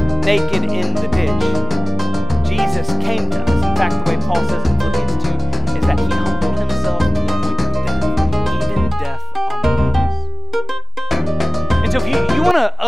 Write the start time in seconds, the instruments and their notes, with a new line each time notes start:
Already playing: nylon-string guitar A2 G3 C4 D#4, fingered electric bass D#3, cavaquinho C5
0.08 cavaquinho C5 D#5 G5, pandeiro, maracas
0.22 cavaquinho A4 C5 D#5 G5, pandeiro, maracas
0.37 cavaquinho A#4, pandeiro, maracas, surdo
0.53 nylon-string guitar G#2 F#3 A#3 C4, fingered electric bass G#2, cavaquinho F#4 G#4 C5 D#5, pandeiro, maracas, surdo
0.68 cavaquinho G#4 C5 D#5, pandeiro, maracas
0.81 nylon-string guitar F#3 A#3 C4, muted cavaquinho stroke, pandeiro
0.95 cavaquinho G#4 C5 D#5, pandeiro, maracas, surdo
1.12 fingered electric bass G#2, nylon-string guitar D#3, cavaquinho F#4, pandeiro, maracas, surdo
1.27 nylon-string guitar F#3 A#3 C4, cavaquinho G#4 C5 D#5, pandeiro, maracas
1.40 cavaquinho F#4 G#4 A#4 C5 D#5, pandeiro, maracas
1.53 nylon-string guitar F3 A#3 D4, cavaquinho G#4 C5 D#5, pandeiro, maracas, surdo
1.70 fingered electric bass G2, nylon-string guitar G2, cavaquinho G4 A#4 D5 F5, pandeiro, maracas, surdo
1.85 cavaquinho A#4 D5 F5, pandeiro, maracas
1.99 cavaquinho C5, muted cavaquinho stroke, pandeiro, maracas
2.13 nylon-string guitar F3 A#3 D4, cavaquinho A#4 D5 F5, pandeiro, maracas, surdo
2.29 fingered electric bass D2, nylon-string guitar D3, cavaquinho G4 A#4 D5 F5, pandeiro, maracas, surdo
2.44 nylon-string guitar F3 A#3 D4, cavaquinho A#4 D5 F5, pandeiro, maracas
2.57 cavaquinho G4 A#4 D5 F5, pandeiro, maracas
2.72 nylon-string guitar F3 A#3 D4, pandeiro, maracas, surdo
2.88 fingered electric bass G2, nylon-string guitar G2 F3 A#3 D4, cavaquinho G4 A#4 D5 F5, pandeiro, maracas, surdo
3.04 cavaquinho A#4 D5 F5, pandeiro, maracas
3.17 muted cavaquinho stroke, pandeiro, surdo
3.30 nylon-string guitar F3 A#3 D4, cavaquinho A#4 D5 F5, pandeiro, maracas, surdo
3.47 fingered electric bass G2, nylon-string guitar D3, cavaquinho A#4, pandeiro, maracas, surdo
3.61 nylon-string guitar F3 A#3 D4, cavaquinho G4 A#4 D5 F5, pandeiro, maracas
3.76 cavaquinho G4 G#4 A#4 D5 F5, pandeiro, maracas
3.90 cavaquinho A#4 D5 F5, pandeiro, maracas, surdo
4.06 fingered electric bass D2, nylon-string guitar D3 G#3 C4 F4, cavaquinho F4 G#4 C5 D5, pandeiro, maracas, surdo
4.21 cavaquinho G#4 C5 D5, pandeiro, maracas
4.35 nylon-string guitar G#3 C4 F4, cavaquinho A#4, muted cavaquinho stroke, pandeiro, maracas
4.49 cavaquinho G#4 C5 D5, pandeiro, maracas, surdo
4.65 fingered electric bass C2, nylon-string guitar D3 G#3 C4 F4, cavaquinho F4 G#4 C5 D5, pandeiro, maracas, surdo
4.80 cavaquinho G#4 C5 D5, pandeiro, maracas
4.93 cavaquinho F4 G#4 B4 C5 D5, pandeiro, maracas
5.08 nylon-string guitar F3 B3 D#4, pandeiro, maracas, surdo
5.24 fingered electric bass C#2, nylon-string guitar C#3, cavaquinho F4 B4 C#5 F5, pandeiro, maracas, surdo
5.39 cavaquinho B4 C#5 F5, pandeiro, maracas
5.52 nylon-string guitar F3 B3 D#4, muted cavaquinho stroke, pandeiro, maracas, surdo
5.66 nylon-string guitar F3 B3 D#4, cavaquinho B4 C#5 F5, pandeiro, maracas, surdo
5.82 fingered electric bass G2, cavaquinho G#4, pandeiro, maracas, surdo
5.97 nylon-string guitar F3 B3 D#4, cavaquinho A#4 B4 C#5 F5, pandeiro, maracas
6.11 cavaquinho F4 B4 C5 C#5 F5, pandeiro, maracas
6.24 cavaquinho B4 C#5 F5, pandeiro, maracas, surdo
6.41 fingered electric bass C2, nylon-string guitar C3 G3 A#3 D#4, cavaquinho D#4 A#4 C5 D#5, pandeiro, maracas, surdo
6.56 cavaquinho A#4 C5 D#5, pandeiro, maracas
6.69 nylon-string guitar G3 A#3 D#4, cavaquinho D#5, muted cavaquinho stroke, pandeiro, maracas
6.84 cavaquinho A#4 C5 D#5, pandeiro, maracas, surdo
6.99 fingered electric bass G2, nylon-string guitar G2 G3 A#3 D#4, cavaquinho D#4 A#4 C5 D#5, pandeiro, maracas, surdo
7.15 cavaquinho A#4 C5 D5 D#5, pandeiro, maracas
7.28 cavaquinho D#4 A#4 C5 D#5, pandeiro, maracas
7.43 nylon-string guitar G3 A#3 D#4, pandeiro, maracas, surdo
7.58 fingered electric bass C2, nylon-string guitar C3 G3 A#3 D#4, cavaquinho D#4 A#4 C5 D#5, pandeiro, maracas, surdo
7.74 cavaquinho A#4 C5 D#5, pandeiro, maracas
7.87 nylon-string guitar G3 A#3 D#4, cavaquinho F5, pandeiro
8.01 nylon-string guitar G3 A#3 D#4, cavaquinho A#4 C5 D#5, pandeiro, maracas, surdo
8.17 fingered electric bass C2, nylon-string guitar G2, cavaquinho G4, pandeiro, maracas, surdo
8.32 nylon-string guitar G3 A#3 D#4, cavaquinho G#4 A#4 C5 D#5, pandeiro, maracas
8.46 cavaquinho D#4 A#4 C5 D#5, pandeiro, maracas
8.60 cavaquinho A#4 C5 D#5, pandeiro, maracas, surdo
8.75 fingered electric bass C2, nylon-string guitar G3 A#3 C4, cavaquinho A#4 C5 D#5, surdo
8.91 cavaquinho G#4
9.05 cavaquinho A#4
9.35 cavaquinho G4
9.50 cavaquinho G#4
9.63 fingered electric bass C2, nylon-string guitar G3 A#3 C4, cavaquinho A#4 C5 D#5, surdo
9.77 fingered electric bass C2, nylon-string guitar G3 A#3 C4, cavaquinho A#4 C5 D#5, surdo
9.94 fingered electric bass C2, nylon-string guitar G3 A#3 C4, cavaquinho G4 A#4 C5 D#5, surdo
10.53 cavaquinho A#4
10.69 cavaquinho C5
10.97 cavaquinho C5
11.11 fingered electric bass D#2, nylon-string guitar D#3 G3 D4 F4, cavaquinho D4 G4 D5 D#5, pandeiro, tamborim, maracas, surdo
11.26 cavaquinho G4 D5 D#5, pandeiro, maracas
11.40 nylon-string guitar G3 D4 F4, cavaquinho D#5, muted cavaquinho stroke, pandeiro, tamborim, maracas
11.54 cavaquinho G4 D5 D#5, pandeiro, maracas, surdo
11.70 fingered electric bass A#1, nylon-string guitar A#2, cavaquinho D4 G4 C5 D5 D#5, pandeiro, tamborim, maracas, surdo
11.86 nylon-string guitar G3 D4 F4, cavaquinho G4 D5 D#5, pandeiro, maracas
11.99 cavaquinho D4 G4 D5 D#5, pandeiro, maracas
12.12 fingered electric bass A#1, nylon-string guitar G3 D4 F4, cavaquinho A#4, pandeiro, tamborim, maracas, surdo
12.29 fingered electric bass A#1, nylon-string guitar D#3 G3 D4 F4, cavaquinho D4 G4 C5 D5 D#5, pandeiro, tamborim, maracas, surdo
12.44 cavaquinho G4 A#4 D5 D#5, pandeiro, maracas